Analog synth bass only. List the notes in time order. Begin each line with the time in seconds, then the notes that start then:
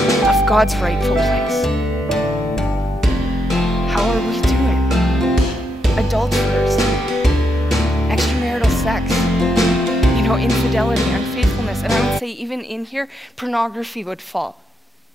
0.24 G1
1.63 D2
2.10 A1
2.56 G1
3.03 F1
4.44 C2
5.84 G1
7.25 D2
8.63 F1
10.03 C2
11.43 G1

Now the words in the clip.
of God's rightful place. How are we doing? Adulterers, extramarital sex, you know, infidelity, unfaithfulness. And I would say, even in here, pornography would fall.